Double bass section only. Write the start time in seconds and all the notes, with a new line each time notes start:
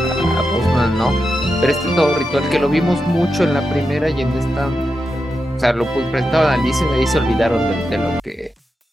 Already playing: E1
0.20 E2
0.62 F1
1.03 C2
1.45 F1
1.88 F2
2.30 F#1
3.15 G1
4.03 C2
5.80 C2
7.51 F1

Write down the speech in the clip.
a, Bosman, ¿no? Pero este todo ritual que lo vimos mucho en la primera y en esta, o sea, lo presentaban a Alicia y ahí se olvidaron de, de, lo que